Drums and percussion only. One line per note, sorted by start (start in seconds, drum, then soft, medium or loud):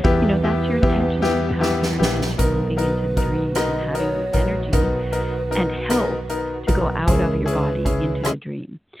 0.04 kick loud
0.04 ride medium
0.45 ride soft
0.83 kick medium
0.83 ride soft
1.23 snare medium
1.62 snare medium
1.82 snare medium
2.02 snare loud
2.21 snare medium
2.39 kick medium
2.39 closed hi-hat medium
2.78 closed hi-hat soft
3.17 kick medium
3.17 closed hi-hat soft
3.55 cross-stick medium
3.55 closed hi-hat medium
3.95 closed hi-hat soft
4.33 kick medium
4.33 closed hi-hat soft
4.73 kick loud
4.73 closed hi-hat medium
5.13 closed hi-hat soft
5.52 closed hi-hat soft
5.90 cross-stick medium
5.90 closed hi-hat medium
6.30 closed hi-hat soft
6.68 kick medium
6.68 closed hi-hat soft
7.08 kick medium
7.08 closed hi-hat medium
7.48 closed hi-hat soft
7.86 kick medium
7.86 closed hi-hat soft
8.25 cross-stick loud
8.25 closed hi-hat medium